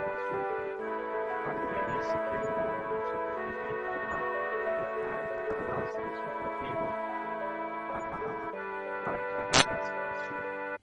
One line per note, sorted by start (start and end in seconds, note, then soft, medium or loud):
0.00 0.59 G3 medium
0.00 0.75 G3 medium
0.00 0.75 D4 medium
0.00 0.16 G4 medium
0.00 0.16 B4 medium
0.00 0.76 B4 medium
0.00 0.48 D5 medium
0.18 0.66 B4 medium
0.34 0.65 G4 medium
0.49 0.98 A4 medium
0.66 0.97 G4 medium
0.79 5.91 C#3 medium
0.79 1.43 A3 medium
0.79 5.91 A3 medium
0.79 3.34 E4 medium
0.99 1.45 B4 medium
1.14 1.62 A4 medium
1.30 1.77 F#5 medium
1.45 1.76 A3 medium
1.62 2.09 B4 medium
1.76 2.26 D5 medium
1.95 2.26 A4 medium
2.08 3.16 A3 loud
2.08 2.57 E5 medium
2.27 2.72 C#5 medium
2.41 2.73 A4 medium
2.58 3.05 E5 medium
2.74 3.23 C#5 medium
2.90 3.22 A4 medium
3.04 3.54 B4 medium
3.35 4.02 A3 medium
3.35 5.91 F#4 medium
3.55 4.02 B4 medium
3.70 4.19 A4 medium
3.88 4.34 F#5 medium
4.03 4.34 A3 medium
4.21 4.67 B4 medium
4.34 4.84 D5 medium
4.52 4.84 A4 medium
4.66 5.74 A3 loud
4.66 5.13 E5 medium
4.83 5.29 C#5 medium
4.97 5.29 A4 medium
5.14 5.61 E5 medium
5.31 5.80 C#5 medium
5.47 5.78 A4 medium
5.61 6.11 B4 medium
5.79 6.12 A4 medium
5.94 8.50 C#3 medium
5.94 6.26 A3 medium
5.94 8.50 A3 medium
5.94 8.50 E4 medium
5.94 6.44 E5 medium
6.27 6.76 D5 medium
6.45 6.47 C#5 medium
6.76 7.23 E5 medium
6.90 7.22 A3 medium
7.09 7.55 F#5 medium
7.23 8.32 E3 medium
7.23 7.55 A3 medium
7.41 7.88 D5 medium
7.74 8.05 E4 medium
7.89 8.38 C#5 medium
8.21 8.52 A4 medium
8.53 9.48 G3 medium
8.53 10.78 G3 medium
8.53 10.78 D4 medium
8.53 10.78 B4 medium
8.53 9.02 D5 medium
8.86 9.34 C#5 medium
9.04 9.05 B4 medium
9.35 9.81 D5 medium
9.50 9.80 G3 medium
9.68 10.13 E5 medium
9.80 10.78 D3 medium
9.80 10.12 G3 medium
9.97 10.44 C#5 medium
10.30 10.62 D4 medium
10.44 10.78 B4 medium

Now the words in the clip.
Nacional. Faride dice que no, no se justifica, ¿verdad? Esta, esta tardanza de su partido para, para aclarar la situación.